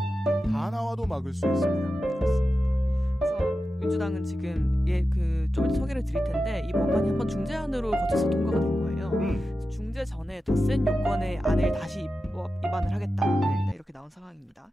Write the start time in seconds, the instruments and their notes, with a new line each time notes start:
Already playing: upright bass G2, upright piano A5
0.26 upright piano D5
0.44 upright bass A2
1.03 upright bass F2
1.43 upright piano D3 G3 C4 E4 C5
1.62 upright piano D5
2.02 upright piano C5, muted upright bass stroke
2.21 upright bass C2, upright piano A4 C5
3.20 upright piano D5, muted upright bass stroke
3.39 upright bass F2, upright piano A4 C5
3.82 upright piano D#4 A4
4.56 upright bass C2
5.57 upright piano D3 G3 C4 E4
5.74 upright bass A#1
6.15 upright piano D5
6.34 upright piano E5
6.74 upright piano D3 G3 C4 E4 D5
6.88 upright bass F1, upright piano C#5 D5
6.94 upright piano G4
7.93 upright piano F5
8.10 upright bass D#2, upright piano D#3 F#3 A3 C4 C#5
8.14 upright piano G4
8.51 upright piano E3 G3 A#3 C#4 G4 A#4
9.11 upright piano E3 G3 A#3 E4
9.29 upright bass A#1
10.28 muted upright bass stroke
10.48 upright bass G#1, upright piano D3 G3 C4 F4
10.87 upright piano D#5
11.05 upright piano F5
11.45 upright bass G1, upright piano D3 G3 C4 F4 D#5
11.63 upright bass D#2, upright piano C5 D#5
12.24 upright bass F#2
12.64 upright piano F5
12.82 upright bass G2
13.22 upright piano D3 G3 C4 F4 G5
13.42 upright piano A5